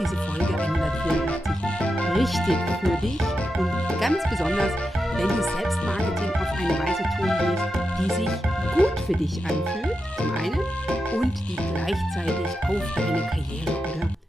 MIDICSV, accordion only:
0, 0, Header, 1, 2, 480
1, 0, Start_track
1, 0, Key_signature, -1, "major"
1, 0, Tempo, 349243
1, 1036, Time_signature, 4, 2, 24, 8
1, 19441, End_track
2, 0, Start_track
2, 0, Title_t, "Accordion"
2, 0, Program_c, 0, 21
2, 0, Note_on_c, 0, 70, 60
2, 0, Note_on_c, 0, 74, 77
2, 508, Note_off_c, 0, 70, 0
2, 539, Note_off_c, 0, 74, 0
2, 559, Note_on_c, 0, 70, 60
2, 560, Note_on_c, 0, 74, 73
2, 781, Note_off_c, 0, 70, 0
2, 781, Note_off_c, 0, 74, 0
2, 797, Note_on_c, 0, 72, 66
2, 799, Note_on_c, 0, 76, 86
2, 1702, Note_off_c, 0, 72, 0
2, 1760, Note_on_c, 0, 77, 89
2, 1768, Note_on_c, 0, 74, 73
2, 1786, Note_off_c, 0, 76, 0
2, 1868, Note_off_c, 0, 77, 0
2, 1874, Note_off_c, 0, 74, 0
2, 1999, Note_on_c, 0, 79, 95
2, 2002, Note_on_c, 0, 76, 74
2, 2107, Note_off_c, 0, 79, 0
2, 2109, Note_off_c, 0, 76, 0
2, 2242, Note_on_c, 0, 77, 77
2, 2244, Note_on_c, 0, 81, 95
2, 2463, Note_off_c, 0, 77, 0
2, 2484, Note_on_c, 0, 76, 73
2, 2487, Note_on_c, 0, 79, 87
2, 2488, Note_off_c, 0, 81, 0
2, 2704, Note_off_c, 0, 76, 0
2, 2729, Note_off_c, 0, 79, 0
2, 2729, Note_on_c, 0, 72, 67
2, 2730, Note_on_c, 0, 77, 96
2, 3170, Note_off_c, 0, 72, 0
2, 3170, Note_off_c, 0, 77, 0
2, 3204, Note_on_c, 0, 77, 71
2, 3206, Note_on_c, 0, 81, 90
2, 4106, Note_off_c, 0, 77, 0
2, 4107, Note_off_c, 0, 81, 0
2, 4417, Note_on_c, 0, 74, 86
2, 4420, Note_on_c, 0, 69, 62
2, 4631, Note_off_c, 0, 74, 0
2, 4633, Note_off_c, 0, 69, 0
2, 4649, Note_on_c, 0, 72, 63
2, 4650, Note_on_c, 0, 76, 79
2, 4867, Note_off_c, 0, 72, 0
2, 4867, Note_off_c, 0, 76, 0
2, 4898, Note_on_c, 0, 77, 84
2, 4900, Note_on_c, 0, 72, 74
2, 5558, Note_off_c, 0, 77, 0
2, 5559, Note_off_c, 0, 72, 0
2, 5611, Note_on_c, 0, 79, 99
2, 5615, Note_on_c, 0, 76, 74
2, 5828, Note_off_c, 0, 79, 0
2, 5830, Note_off_c, 0, 76, 0
2, 5852, Note_on_c, 0, 81, 99
2, 5857, Note_on_c, 0, 77, 83
2, 6069, Note_off_c, 0, 81, 0
2, 6071, Note_off_c, 0, 77, 0
2, 6094, Note_on_c, 0, 74, 77
2, 6096, Note_on_c, 0, 77, 104
2, 6533, Note_off_c, 0, 74, 0
2, 6534, Note_off_c, 0, 77, 0
2, 6574, Note_on_c, 0, 77, 89
2, 6578, Note_on_c, 0, 74, 59
2, 6678, Note_off_c, 0, 77, 0
2, 6681, Note_off_c, 0, 74, 0
2, 6817, Note_on_c, 0, 76, 98
2, 6824, Note_on_c, 0, 70, 74
2, 7035, Note_off_c, 0, 70, 0
2, 7055, Note_off_c, 0, 76, 0
2, 7062, Note_on_c, 0, 70, 71
2, 7063, Note_on_c, 0, 74, 90
2, 8195, Note_off_c, 0, 70, 0
2, 8196, Note_off_c, 0, 74, 0
2, 8250, Note_on_c, 0, 70, 66
2, 8251, Note_on_c, 0, 76, 83
2, 8468, Note_off_c, 0, 70, 0
2, 8480, Note_on_c, 0, 77, 89
2, 8487, Note_on_c, 0, 74, 63
2, 8492, Note_off_c, 0, 76, 0
2, 8702, Note_off_c, 0, 77, 0
2, 8706, Note_off_c, 0, 74, 0
2, 8719, Note_on_c, 0, 76, 73
2, 8725, Note_on_c, 0, 79, 107
2, 8941, Note_off_c, 0, 76, 0
2, 8944, Note_off_c, 0, 79, 0
2, 8962, Note_on_c, 0, 82, 98
2, 8964, Note_on_c, 0, 79, 79
2, 9407, Note_off_c, 0, 82, 0
2, 9408, Note_off_c, 0, 79, 0
2, 9435, Note_on_c, 0, 81, 104
2, 9442, Note_on_c, 0, 77, 91
2, 9886, Note_off_c, 0, 77, 0
2, 9925, Note_on_c, 0, 79, 116
2, 9928, Note_on_c, 0, 76, 88
2, 9931, Note_off_c, 0, 81, 0
2, 10368, Note_off_c, 0, 79, 0
2, 10369, Note_off_c, 0, 76, 0
2, 10401, Note_on_c, 0, 77, 86
2, 10404, Note_on_c, 0, 72, 72
2, 11069, Note_off_c, 0, 77, 0
2, 11070, Note_off_c, 0, 72, 0
2, 11125, Note_on_c, 0, 81, 95
2, 11129, Note_on_c, 0, 77, 72
2, 11231, Note_off_c, 0, 81, 0
2, 11235, Note_off_c, 0, 77, 0
2, 11358, Note_on_c, 0, 79, 90
2, 11367, Note_on_c, 0, 76, 74
2, 11466, Note_off_c, 0, 79, 0
2, 11473, Note_off_c, 0, 76, 0
2, 11599, Note_on_c, 0, 77, 91
2, 11606, Note_on_c, 0, 72, 65
2, 12268, Note_off_c, 0, 77, 0
2, 12271, Note_off_c, 0, 72, 0
2, 13280, Note_on_c, 0, 80, 99
2, 13511, Note_off_c, 0, 80, 0
2, 13516, Note_on_c, 0, 77, 81
2, 13749, Note_off_c, 0, 77, 0
2, 13761, Note_on_c, 0, 75, 84
2, 13991, Note_on_c, 0, 72, 93
2, 13992, Note_off_c, 0, 75, 0
2, 14226, Note_off_c, 0, 72, 0
2, 14249, Note_on_c, 0, 68, 72
2, 14476, Note_off_c, 0, 68, 0
2, 14496, Note_on_c, 0, 72, 89
2, 15418, Note_off_c, 0, 72, 0
2, 16338, Note_on_c, 0, 80, 70
2, 16373, Note_off_c, 0, 80, 0
2, 16396, Note_on_c, 0, 81, 97
2, 16629, Note_off_c, 0, 81, 0
2, 16635, Note_on_c, 0, 79, 80
2, 16869, Note_off_c, 0, 79, 0
2, 16878, Note_on_c, 0, 77, 86
2, 17110, Note_off_c, 0, 77, 0
2, 17124, Note_on_c, 0, 79, 82
2, 17353, Note_off_c, 0, 79, 0
2, 17353, Note_on_c, 0, 77, 94
2, 17587, Note_off_c, 0, 77, 0
2, 17589, Note_on_c, 0, 74, 92
2, 17821, Note_on_c, 0, 77, 102
2, 17825, Note_off_c, 0, 74, 0
2, 18293, Note_off_c, 0, 77, 0
2, 19441, End_track
0, 0, End_of_file